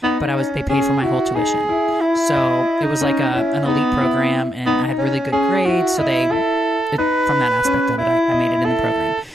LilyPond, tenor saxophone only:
\new Staff \with { instrumentName = "Tenor saxophone" } { \time 7/8 \key cis \minor \tempo 4 = 91 b8 cis'8 gis'8 fis'8 gis'4 e'8~ | e'8. dis'8. cis'8 b4 r8 | b8 cis'8 gis'8 fis'8 e'8 a'4 | b'4. e'4 a'4 | }